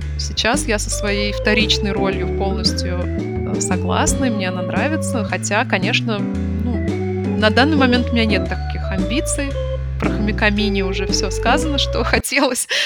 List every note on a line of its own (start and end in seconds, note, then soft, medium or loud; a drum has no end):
0.00 0.34 D2 medium
0.00 ride medium
0.37 0.45 D2 soft
0.53 1.05 G1 medium
0.53 snare medium
0.53 hi-hat pedal medium
0.53 ride medium
0.91 1.07 D5 medium
0.91 ride soft
1.06 1.58 A1 medium
1.06 1.43 C5 medium
1.06 ride medium
1.44 1.60 B4 loud
1.59 1.93 C2 medium
1.59 1.96 A4 medium
1.59 snare medium
1.59 hi-hat pedal medium
1.59 ride medium
1.96 2.04 C2 soft
1.96 2.62 D3 medium
1.96 2.62 F#3 medium
1.96 2.62 C4 medium
1.96 2.63 E4 medium
1.96 2.13 G4 medium
1.96 ride soft
2.12 2.63 D2 medium
2.12 2.49 F#4 medium
2.12 ride medium
2.51 2.66 A3 medium
2.65 3.16 E2 medium
2.65 3.02 C4 medium
2.65 snare medium
2.65 hi-hat pedal medium
2.65 ride medium
3.01 3.18 E4 medium
3.01 ride soft
3.18 3.69 A2 medium
3.18 3.55 F#4 medium
3.18 snare medium
3.36 floor tom medium
3.53 3.71 G4 medium
3.53 snare medium
3.70 4.21 F#2 medium
3.70 4.08 A4 medium
3.70 snare medium
3.70 hi-hat pedal medium
4.07 4.73 G3 medium
4.07 4.73 B3 medium
4.07 4.74 C#4 medium
4.07 5.26 C#5 loud
4.07 kick medium
4.07 crash medium
4.23 4.74 A2 medium
4.76 5.27 G2 medium
4.76 snare medium
4.76 hi-hat pedal medium
4.76 ride medium
5.13 ride soft
5.28 5.80 A2 medium
5.28 ride medium
5.81 6.15 B2 medium
5.81 snare medium
5.81 hi-hat pedal medium
5.81 ride medium
6.17 6.26 B2 soft
6.17 6.84 G3 medium
6.17 6.84 B3 medium
6.17 6.85 C#4 medium
6.17 ride soft
6.33 6.85 E2 medium
6.33 ride medium
6.74 6.88 E4 medium
6.86 7.38 G2 medium
6.86 snare medium
6.86 hi-hat pedal medium
6.86 ride medium
6.91 7.25 F#4 loud
7.24 7.39 G3 medium
7.24 7.39 B3 medium
7.24 7.39 C#4 medium
7.24 7.41 G#4 medium
7.24 ride medium
7.39 7.91 F#2 medium
7.39 ride medium
7.44 7.77 A4 medium
7.76 7.91 G3 medium
7.76 7.91 B3 medium
7.76 7.92 C#4 medium
7.76 7.93 B4 loud
7.76 snare medium
7.92 8.43 E2 medium
7.92 snare medium
7.92 hi-hat pedal medium
7.92 ride medium
7.96 8.30 C#5 medium
8.29 8.44 D3 medium
8.29 8.44 F#3 medium
8.29 8.44 C4 medium
8.29 8.44 E4 medium
8.29 8.46 E5 medium
8.29 ride soft
8.45 8.96 D2 medium
8.45 ride medium
8.49 8.82 F#5 loud
8.84 8.99 E5 loud
8.97 9.49 A1 medium
8.97 snare medium
8.97 hi-hat pedal medium
8.97 ride medium
9.02 9.35 D5 medium
9.35 9.52 C#5 loud
9.35 ride soft
9.50 10.02 C2 medium
9.50 ride medium
9.55 9.75 C5 loud
10.03 10.55 B1 medium
10.03 10.37 D3 medium
10.03 10.37 F#3 medium
10.03 10.37 C4 medium
10.03 10.37 E4 medium
10.03 snare medium
10.03 hi-hat pedal medium
10.03 ride medium
10.40 ride soft
10.55 11.07 A1 medium
10.55 ride medium
10.59 10.93 G4 medium
10.95 11.10 G#4 loud
11.08 11.60 G1 medium
11.08 snare medium
11.08 hi-hat pedal medium
11.08 ride medium
11.13 11.46 A4 medium
11.45 11.60 G3 medium
11.45 11.61 B3 medium
11.45 11.61 C#4 medium
11.45 11.62 B4 loud
11.61 12.13 B1 medium
11.61 ride medium
11.65 11.99 C#5 loud
12.00 12.09 E5 loud
12.13 12.21 C#2 medium
12.13 12.21 G3 medium
12.13 12.21 B3 medium
12.13 12.21 C#4 medium
12.13 hi-hat pedal medium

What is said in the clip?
сейчас я со своей вторичной ролью полностью э, согласна, и мне она нравится. Хотя, конечно, ну, на данный момент у меня нет таких амбиций. Про хомяка мини уже все сказано, что хотелось,